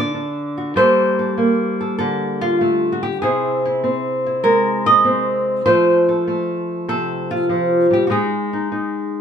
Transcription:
0, 0, Header, 1, 2, 480
1, 0, Start_track
1, 0, Tempo, 611621
1, 596, Time_signature, 4, 2, 24, 8
1, 7223, End_track
2, 0, Start_track
2, 0, Title_t, "Nylon-string guitar"
2, 0, Program_c, 0, 24
2, 0, Note_on_c, 0, 50, 82
2, 0, Note_on_c, 0, 62, 53
2, 0, Note_on_c, 0, 74, 101
2, 104, Note_off_c, 0, 62, 0
2, 114, Note_on_c, 0, 62, 61
2, 452, Note_on_c, 0, 66, 50
2, 578, Note_off_c, 0, 62, 0
2, 581, Note_off_c, 0, 66, 0
2, 594, Note_on_c, 0, 55, 76
2, 598, Note_off_c, 0, 50, 0
2, 600, Note_off_c, 0, 74, 0
2, 601, Note_on_c, 0, 58, 51
2, 603, Note_on_c, 0, 72, 96
2, 605, Note_on_c, 0, 69, 53
2, 924, Note_off_c, 0, 69, 0
2, 934, Note_on_c, 0, 69, 51
2, 1076, Note_off_c, 0, 58, 0
2, 1079, Note_on_c, 0, 58, 58
2, 1408, Note_off_c, 0, 69, 0
2, 1417, Note_on_c, 0, 69, 51
2, 1548, Note_off_c, 0, 69, 0
2, 1558, Note_on_c, 0, 69, 92
2, 1567, Note_on_c, 0, 50, 73
2, 1894, Note_on_c, 0, 65, 85
2, 2040, Note_off_c, 0, 58, 0
2, 2041, Note_off_c, 0, 72, 0
2, 2048, Note_on_c, 0, 57, 69
2, 2291, Note_off_c, 0, 65, 0
2, 2295, Note_on_c, 0, 66, 65
2, 2369, Note_off_c, 0, 69, 0
2, 2370, Note_off_c, 0, 66, 0
2, 2373, Note_off_c, 0, 57, 0
2, 2376, Note_on_c, 0, 67, 82
2, 2502, Note_off_c, 0, 55, 0
2, 2506, Note_off_c, 0, 50, 0
2, 2522, Note_off_c, 0, 67, 0
2, 2525, Note_on_c, 0, 68, 80
2, 2534, Note_on_c, 0, 48, 72
2, 2537, Note_on_c, 0, 60, 53
2, 2543, Note_on_c, 0, 64, 51
2, 2864, Note_off_c, 0, 64, 0
2, 2868, Note_on_c, 0, 64, 50
2, 3007, Note_off_c, 0, 60, 0
2, 3010, Note_on_c, 0, 60, 62
2, 3343, Note_off_c, 0, 64, 0
2, 3346, Note_on_c, 0, 64, 47
2, 3478, Note_off_c, 0, 68, 0
2, 3481, Note_on_c, 0, 70, 98
2, 3485, Note_on_c, 0, 56, 75
2, 3817, Note_on_c, 0, 75, 104
2, 3957, Note_off_c, 0, 60, 0
2, 3960, Note_on_c, 0, 60, 66
2, 4290, Note_off_c, 0, 70, 0
2, 4424, Note_off_c, 0, 56, 0
2, 4429, Note_off_c, 0, 48, 0
2, 4430, Note_off_c, 0, 64, 0
2, 4436, Note_off_c, 0, 75, 0
2, 4439, Note_on_c, 0, 53, 72
2, 4439, Note_on_c, 0, 72, 105
2, 4444, Note_off_c, 0, 60, 0
2, 4447, Note_on_c, 0, 57, 51
2, 4450, Note_on_c, 0, 69, 52
2, 4767, Note_off_c, 0, 69, 0
2, 4776, Note_on_c, 0, 69, 48
2, 4915, Note_off_c, 0, 57, 0
2, 4924, Note_on_c, 0, 57, 60
2, 5397, Note_off_c, 0, 69, 0
2, 5403, Note_on_c, 0, 48, 69
2, 5407, Note_on_c, 0, 69, 92
2, 5735, Note_on_c, 0, 65, 81
2, 5876, Note_off_c, 0, 72, 0
2, 5877, Note_off_c, 0, 57, 0
2, 5880, Note_off_c, 0, 53, 0
2, 5880, Note_on_c, 0, 53, 63
2, 6201, Note_off_c, 0, 53, 0
2, 6204, Note_on_c, 0, 55, 65
2, 6209, Note_off_c, 0, 69, 0
2, 6226, Note_on_c, 0, 67, 82
2, 6330, Note_off_c, 0, 67, 0
2, 6333, Note_on_c, 0, 66, 67
2, 6340, Note_off_c, 0, 48, 0
2, 6351, Note_off_c, 0, 55, 0
2, 6354, Note_on_c, 0, 56, 75
2, 6357, Note_off_c, 0, 65, 0
2, 6360, Note_on_c, 0, 63, 50
2, 6362, Note_off_c, 0, 66, 0
2, 6369, Note_on_c, 0, 68, 81
2, 6686, Note_off_c, 0, 63, 0
2, 6695, Note_on_c, 0, 63, 49
2, 6832, Note_off_c, 0, 63, 0
2, 6842, Note_on_c, 0, 63, 58
2, 7223, Note_off_c, 0, 56, 0
2, 7223, Note_off_c, 0, 63, 0
2, 7223, Note_off_c, 0, 68, 0
2, 7223, End_track
0, 0, End_of_file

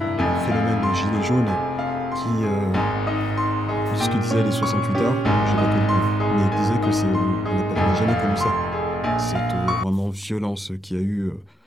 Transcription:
0, 0, Header, 1, 2, 480
1, 0, Start_track
1, 0, Key_signature, -4, "minor"
1, 0, Tempo, 630915
1, 152, Time_signature, 4, 2, 24, 8
1, 7482, End_track
2, 0, Start_track
2, 0, Title_t, "Grand piano"
2, 0, Program_c, 0, 0
2, 0, Control_c, 0, 64, 127
2, 0, Note_on_c, 0, 43, 100
2, 0, Note_on_c, 0, 64, 89
2, 0, Note_on_c, 0, 76, 95
2, 0, Note_on_c, 0, 82, 105
2, 123, Note_off_c, 0, 43, 0
2, 135, Note_on_c, 0, 29, 99
2, 142, Note_on_c, 0, 80, 98
2, 147, Note_on_c, 0, 41, 105
2, 148, Note_off_c, 0, 64, 0
2, 165, Control_c, 0, 64, 0
2, 170, Note_off_c, 0, 76, 0
2, 172, Note_off_c, 0, 82, 0
2, 280, Control_c, 0, 64, 127
2, 390, Note_on_c, 0, 77, 82
2, 536, Note_off_c, 0, 80, 0
2, 632, Note_on_c, 0, 84, 104
2, 781, Note_off_c, 0, 77, 0
2, 871, Note_on_c, 0, 68, 80
2, 1021, Note_off_c, 0, 84, 0
2, 1084, Note_off_c, 0, 29, 0
2, 1090, Note_off_c, 0, 41, 0
2, 1119, Note_on_c, 0, 48, 77
2, 1123, Note_on_c, 0, 80, 90
2, 1261, Note_off_c, 0, 68, 0
2, 1313, Note_off_c, 0, 48, 0
2, 1359, Note_on_c, 0, 77, 85
2, 1508, Note_off_c, 0, 80, 0
2, 1610, Note_on_c, 0, 84, 83
2, 1747, Note_off_c, 0, 77, 0
2, 1850, Note_on_c, 0, 68, 81
2, 1993, Note_off_c, 0, 84, 0
2, 2084, Note_on_c, 0, 32, 103
2, 2085, Note_on_c, 0, 44, 106
2, 2089, Note_off_c, 0, 68, 0
2, 2089, Note_on_c, 0, 80, 98
2, 2099, Control_c, 0, 64, 0
2, 2240, Control_c, 0, 64, 127
2, 2335, Note_on_c, 0, 63, 80
2, 2335, Note_on_c, 0, 75, 86
2, 2471, Note_off_c, 0, 80, 0
2, 2522, Note_off_c, 0, 63, 0
2, 2567, Note_on_c, 0, 84, 105
2, 2712, Note_off_c, 0, 75, 0
2, 2803, Note_on_c, 0, 63, 79
2, 2807, Note_on_c, 0, 68, 90
2, 2946, Note_off_c, 0, 84, 0
2, 2992, Note_off_c, 0, 63, 0
2, 3009, Note_off_c, 0, 32, 0
2, 3010, Note_off_c, 0, 44, 0
2, 3041, Note_off_c, 0, 68, 0
2, 3042, Note_on_c, 0, 46, 95
2, 3045, Note_on_c, 0, 79, 92
2, 3054, Control_c, 0, 64, 0
2, 3157, Control_c, 0, 64, 127
2, 3275, Note_on_c, 0, 61, 82
2, 3278, Note_on_c, 0, 73, 86
2, 3423, Note_off_c, 0, 79, 0
2, 3467, Note_off_c, 0, 61, 0
2, 3520, Note_on_c, 0, 85, 111
2, 3660, Note_off_c, 0, 73, 0
2, 3763, Note_on_c, 0, 61, 89
2, 3765, Note_on_c, 0, 67, 86
2, 3901, Note_off_c, 0, 85, 0
2, 3951, Note_off_c, 0, 61, 0
2, 3967, Note_off_c, 0, 46, 0
2, 3994, Note_on_c, 0, 32, 110
2, 3998, Note_on_c, 0, 80, 99
2, 3999, Note_off_c, 0, 67, 0
2, 4001, Note_on_c, 0, 44, 111
2, 4009, Control_c, 0, 64, 0
2, 4140, Control_c, 0, 64, 127
2, 4242, Note_on_c, 0, 63, 83
2, 4243, Note_on_c, 0, 75, 91
2, 4379, Note_off_c, 0, 80, 0
2, 4429, Note_off_c, 0, 63, 0
2, 4478, Note_on_c, 0, 84, 111
2, 4620, Note_off_c, 0, 75, 0
2, 4717, Note_on_c, 0, 68, 87
2, 4719, Note_on_c, 0, 63, 88
2, 4856, Note_off_c, 0, 84, 0
2, 4905, Note_off_c, 0, 63, 0
2, 4919, Note_off_c, 0, 32, 0
2, 4923, Note_off_c, 0, 44, 0
2, 4958, Note_on_c, 0, 51, 82
2, 4959, Note_on_c, 0, 80, 100
2, 5095, Note_off_c, 0, 68, 0
2, 5144, Note_off_c, 0, 51, 0
2, 5193, Note_on_c, 0, 63, 84
2, 5196, Note_on_c, 0, 75, 86
2, 5338, Note_off_c, 0, 80, 0
2, 5383, Note_off_c, 0, 63, 0
2, 5436, Note_on_c, 0, 84, 93
2, 5576, Note_off_c, 0, 75, 0
2, 5672, Note_on_c, 0, 63, 84
2, 5672, Note_on_c, 0, 68, 89
2, 5815, Note_off_c, 0, 84, 0
2, 5861, Note_off_c, 0, 63, 0
2, 5901, Note_on_c, 0, 29, 109
2, 5906, Note_on_c, 0, 80, 104
2, 5909, Note_off_c, 0, 68, 0
2, 5914, Note_on_c, 0, 41, 111
2, 5918, Control_c, 0, 64, 0
2, 6026, Control_c, 0, 64, 127
2, 6149, Note_on_c, 0, 77, 98
2, 6288, Note_off_c, 0, 80, 0
2, 6395, Note_on_c, 0, 84, 123
2, 6530, Note_off_c, 0, 77, 0
2, 6637, Note_on_c, 0, 68, 86
2, 6775, Note_off_c, 0, 84, 0
2, 6834, Note_off_c, 0, 29, 0
2, 6841, Note_off_c, 0, 41, 0
2, 6872, Note_off_c, 0, 68, 0
2, 6876, Note_on_c, 0, 34, 107
2, 6877, Note_on_c, 0, 80, 101
2, 6880, Control_c, 0, 64, 0
2, 7022, Control_c, 0, 64, 127
2, 7115, Note_on_c, 0, 77, 90
2, 7259, Note_off_c, 0, 80, 0
2, 7365, Note_on_c, 0, 85, 125
2, 7482, Note_off_c, 0, 34, 0
2, 7482, Note_off_c, 0, 77, 0
2, 7482, Note_off_c, 0, 85, 0
2, 7482, End_track
0, 0, End_of_file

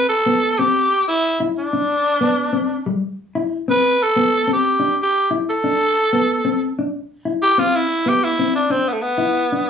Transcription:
0, 0, Header, 1, 3, 480
1, 0, Start_track
1, 0, Key_signature, 0, "major"
1, 0, Tempo, 324675
1, 1606, Time_signature, 12, 3, 24, 8
1, 14335, End_track
2, 0, Start_track
2, 0, Title_t, "Tenor saxophone"
2, 0, Program_c, 0, 66
2, 130, Note_on_c, 0, 69, 92
2, 860, Note_on_c, 0, 67, 90
2, 882, Note_off_c, 0, 69, 0
2, 1586, Note_off_c, 0, 67, 0
2, 1594, Note_on_c, 0, 64, 90
2, 2047, Note_off_c, 0, 64, 0
2, 2336, Note_on_c, 0, 62, 78
2, 4196, Note_off_c, 0, 62, 0
2, 5471, Note_on_c, 0, 71, 97
2, 5952, Note_on_c, 0, 69, 95
2, 5974, Note_off_c, 0, 71, 0
2, 6662, Note_off_c, 0, 69, 0
2, 6694, Note_on_c, 0, 67, 79
2, 7343, Note_off_c, 0, 67, 0
2, 7427, Note_on_c, 0, 67, 87
2, 7847, Note_off_c, 0, 67, 0
2, 8129, Note_on_c, 0, 69, 93
2, 9968, Note_off_c, 0, 69, 0
2, 10974, Note_on_c, 0, 67, 108
2, 11224, Note_on_c, 0, 65, 88
2, 11247, Note_off_c, 0, 67, 0
2, 11468, Note_on_c, 0, 64, 100
2, 11490, Note_off_c, 0, 65, 0
2, 11951, Note_on_c, 0, 67, 86
2, 11973, Note_off_c, 0, 64, 0
2, 12182, Note_on_c, 0, 64, 86
2, 12204, Note_off_c, 0, 67, 0
2, 12638, Note_off_c, 0, 64, 0
2, 12647, Note_on_c, 0, 62, 78
2, 12878, Note_on_c, 0, 60, 83
2, 12900, Note_off_c, 0, 62, 0
2, 13126, Note_on_c, 0, 59, 68
2, 13148, Note_off_c, 0, 60, 0
2, 13198, Note_on_c, 0, 57, 57
2, 13220, Note_off_c, 0, 59, 0
2, 13335, Note_on_c, 0, 59, 81
2, 13358, Note_off_c, 0, 57, 0
2, 14335, Note_off_c, 0, 59, 0
2, 14335, End_track
3, 0, Start_track
3, 0, Title_t, "Clean electric guitar"
3, 0, Program_c, 1, 27
3, 388, Note_on_c, 1, 59, 82
3, 766, Note_off_c, 1, 59, 0
3, 875, Note_on_c, 1, 60, 77
3, 1250, Note_off_c, 1, 60, 0
3, 2074, Note_on_c, 1, 64, 77
3, 2451, Note_off_c, 1, 64, 0
3, 2560, Note_on_c, 1, 62, 78
3, 2935, Note_off_c, 1, 62, 0
3, 3265, Note_on_c, 1, 59, 77
3, 3646, Note_off_c, 1, 59, 0
3, 3737, Note_on_c, 1, 60, 74
3, 4121, Note_off_c, 1, 60, 0
3, 4233, Note_on_c, 1, 55, 73
3, 4426, Note_off_c, 1, 55, 0
3, 4957, Note_on_c, 1, 64, 80
3, 5334, Note_off_c, 1, 64, 0
3, 5442, Note_on_c, 1, 60, 87
3, 5817, Note_off_c, 1, 60, 0
3, 6155, Note_on_c, 1, 59, 78
3, 6533, Note_off_c, 1, 59, 0
3, 6616, Note_on_c, 1, 60, 73
3, 7001, Note_off_c, 1, 60, 0
3, 7090, Note_on_c, 1, 62, 72
3, 7292, Note_off_c, 1, 62, 0
3, 7847, Note_on_c, 1, 64, 76
3, 8219, Note_off_c, 1, 64, 0
3, 8338, Note_on_c, 1, 62, 80
3, 8706, Note_off_c, 1, 62, 0
3, 9060, Note_on_c, 1, 59, 70
3, 9427, Note_off_c, 1, 59, 0
3, 9533, Note_on_c, 1, 60, 79
3, 9902, Note_off_c, 1, 60, 0
3, 10033, Note_on_c, 1, 62, 79
3, 10209, Note_off_c, 1, 62, 0
3, 10724, Note_on_c, 1, 64, 73
3, 11096, Note_off_c, 1, 64, 0
3, 11206, Note_on_c, 1, 60, 76
3, 11577, Note_off_c, 1, 60, 0
3, 11916, Note_on_c, 1, 59, 71
3, 12290, Note_off_c, 1, 59, 0
3, 12408, Note_on_c, 1, 60, 78
3, 12777, Note_off_c, 1, 60, 0
3, 12864, Note_on_c, 1, 62, 70
3, 13057, Note_off_c, 1, 62, 0
3, 13570, Note_on_c, 1, 64, 73
3, 13953, Note_off_c, 1, 64, 0
3, 14080, Note_on_c, 1, 62, 73
3, 14335, Note_off_c, 1, 62, 0
3, 14335, End_track
0, 0, End_of_file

